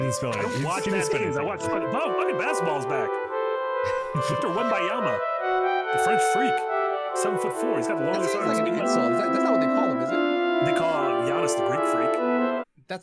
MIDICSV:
0, 0, Header, 1, 2, 480
1, 0, Start_track
1, 0, Key_signature, 0, "minor"
1, 0, Tempo, 849858
1, 893, Time_signature, 4, 2, 24, 8
1, 7139, End_track
2, 0, Start_track
2, 0, Title_t, "Pipe organ"
2, 0, Program_c, 0, 19
2, 0, Note_on_c, 0, 72, 69
2, 84, Note_off_c, 0, 72, 0
2, 172, Note_on_c, 0, 71, 59
2, 320, Note_off_c, 0, 71, 0
2, 416, Note_on_c, 0, 69, 63
2, 828, Note_off_c, 0, 69, 0
2, 901, Note_on_c, 0, 71, 55
2, 902, Note_on_c, 0, 64, 64
2, 1001, Note_off_c, 0, 71, 0
2, 1022, Note_on_c, 0, 72, 50
2, 1048, Note_off_c, 0, 64, 0
2, 1121, Note_off_c, 0, 72, 0
2, 1137, Note_on_c, 0, 66, 62
2, 1140, Note_on_c, 0, 74, 58
2, 1240, Note_off_c, 0, 74, 0
2, 1255, Note_on_c, 0, 72, 58
2, 1284, Note_off_c, 0, 66, 0
2, 1356, Note_off_c, 0, 72, 0
2, 1374, Note_on_c, 0, 71, 54
2, 1376, Note_on_c, 0, 67, 69
2, 1521, Note_off_c, 0, 71, 0
2, 1616, Note_on_c, 0, 69, 57
2, 1716, Note_off_c, 0, 69, 0
2, 1733, Note_on_c, 0, 71, 56
2, 1785, Note_off_c, 0, 67, 0
2, 1834, Note_off_c, 0, 71, 0
2, 1858, Note_on_c, 0, 69, 76
2, 1861, Note_on_c, 0, 72, 56
2, 2004, Note_off_c, 0, 69, 0
2, 2101, Note_on_c, 0, 71, 66
2, 2247, Note_off_c, 0, 71, 0
2, 2269, Note_off_c, 0, 72, 0
2, 2341, Note_on_c, 0, 72, 77
2, 2341, Note_on_c, 0, 74, 62
2, 2486, Note_off_c, 0, 74, 0
2, 2579, Note_on_c, 0, 76, 62
2, 2678, Note_off_c, 0, 76, 0
2, 2691, Note_on_c, 0, 74, 58
2, 2748, Note_off_c, 0, 72, 0
2, 2793, Note_off_c, 0, 74, 0
2, 2809, Note_on_c, 0, 71, 72
2, 2812, Note_on_c, 0, 75, 61
2, 2913, Note_off_c, 0, 75, 0
2, 2928, Note_on_c, 0, 76, 58
2, 2957, Note_off_c, 0, 71, 0
2, 3030, Note_off_c, 0, 76, 0
2, 3052, Note_on_c, 0, 78, 62
2, 3053, Note_on_c, 0, 66, 68
2, 3152, Note_off_c, 0, 78, 0
2, 3180, Note_on_c, 0, 79, 65
2, 3199, Note_off_c, 0, 66, 0
2, 3277, Note_off_c, 0, 79, 0
2, 3299, Note_on_c, 0, 69, 83
2, 3301, Note_on_c, 0, 78, 59
2, 3708, Note_off_c, 0, 69, 0
2, 3709, Note_off_c, 0, 78, 0
2, 3775, Note_on_c, 0, 76, 67
2, 3777, Note_on_c, 0, 67, 73
2, 3875, Note_off_c, 0, 76, 0
2, 3900, Note_on_c, 0, 74, 66
2, 3923, Note_off_c, 0, 67, 0
2, 3998, Note_off_c, 0, 74, 0
2, 4015, Note_on_c, 0, 66, 72
2, 4018, Note_on_c, 0, 72, 63
2, 4116, Note_off_c, 0, 72, 0
2, 4143, Note_on_c, 0, 71, 54
2, 4161, Note_off_c, 0, 66, 0
2, 4239, Note_off_c, 0, 71, 0
2, 4256, Note_on_c, 0, 69, 66
2, 4258, Note_on_c, 0, 64, 73
2, 4401, Note_off_c, 0, 69, 0
2, 4498, Note_on_c, 0, 71, 66
2, 4596, Note_off_c, 0, 71, 0
2, 4620, Note_on_c, 0, 72, 61
2, 4666, Note_off_c, 0, 64, 0
2, 4718, Note_off_c, 0, 72, 0
2, 4735, Note_on_c, 0, 57, 82
2, 4736, Note_on_c, 0, 64, 59
2, 4736, Note_on_c, 0, 76, 64
2, 4836, Note_off_c, 0, 64, 0
2, 4856, Note_on_c, 0, 65, 60
2, 4882, Note_off_c, 0, 57, 0
2, 4883, Note_off_c, 0, 76, 0
2, 4956, Note_off_c, 0, 65, 0
2, 4973, Note_on_c, 0, 59, 74
2, 4973, Note_on_c, 0, 76, 67
2, 4976, Note_on_c, 0, 67, 66
2, 5076, Note_off_c, 0, 67, 0
2, 5091, Note_on_c, 0, 65, 70
2, 5121, Note_off_c, 0, 59, 0
2, 5193, Note_off_c, 0, 65, 0
2, 5206, Note_on_c, 0, 60, 79
2, 5206, Note_on_c, 0, 64, 68
2, 5356, Note_off_c, 0, 64, 0
2, 5456, Note_on_c, 0, 62, 65
2, 5556, Note_off_c, 0, 62, 0
2, 5570, Note_on_c, 0, 64, 64
2, 5591, Note_off_c, 0, 76, 0
2, 5621, Note_off_c, 0, 60, 0
2, 5673, Note_off_c, 0, 64, 0
2, 5690, Note_on_c, 0, 62, 88
2, 5691, Note_on_c, 0, 65, 67
2, 5692, Note_on_c, 0, 77, 64
2, 5838, Note_off_c, 0, 62, 0
2, 5928, Note_on_c, 0, 64, 73
2, 6077, Note_off_c, 0, 64, 0
2, 6103, Note_off_c, 0, 65, 0
2, 6103, Note_off_c, 0, 77, 0
2, 6172, Note_on_c, 0, 65, 80
2, 6172, Note_on_c, 0, 74, 67
2, 6174, Note_on_c, 0, 67, 70
2, 6204, Note_off_c, 0, 74, 0
2, 6214, Note_on_c, 0, 76, 61
2, 6250, Note_off_c, 0, 76, 0
2, 6250, Note_on_c, 0, 74, 67
2, 6321, Note_off_c, 0, 67, 0
2, 6402, Note_on_c, 0, 69, 68
2, 6508, Note_off_c, 0, 69, 0
2, 6524, Note_on_c, 0, 67, 73
2, 6583, Note_off_c, 0, 65, 0
2, 6594, Note_off_c, 0, 74, 0
2, 6629, Note_off_c, 0, 67, 0
2, 6637, Note_on_c, 0, 76, 64
2, 6638, Note_on_c, 0, 64, 77
2, 6638, Note_on_c, 0, 68, 67
2, 6746, Note_off_c, 0, 68, 0
2, 6757, Note_on_c, 0, 69, 64
2, 6791, Note_off_c, 0, 64, 0
2, 6866, Note_off_c, 0, 69, 0
2, 6875, Note_on_c, 0, 59, 69
2, 6875, Note_on_c, 0, 71, 61
2, 6986, Note_off_c, 0, 71, 0
2, 6995, Note_on_c, 0, 72, 69
2, 7030, Note_off_c, 0, 59, 0
2, 7058, Note_off_c, 0, 76, 0
2, 7106, Note_off_c, 0, 72, 0
2, 7120, Note_on_c, 0, 62, 80
2, 7120, Note_on_c, 0, 71, 69
2, 7120, Note_on_c, 0, 77, 63
2, 7139, Note_off_c, 0, 62, 0
2, 7139, Note_off_c, 0, 71, 0
2, 7139, Note_off_c, 0, 77, 0
2, 7139, End_track
0, 0, End_of_file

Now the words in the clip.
didn't spell I don't He- watch bad things. I watch fucking, oh, fucking basketball's back. Victor Wembanyama, the French freak, seven foot four. He's got the That longest seems arms. like an insult. Is that that's not what they call him, is it? They call Giannis the Greek freak. That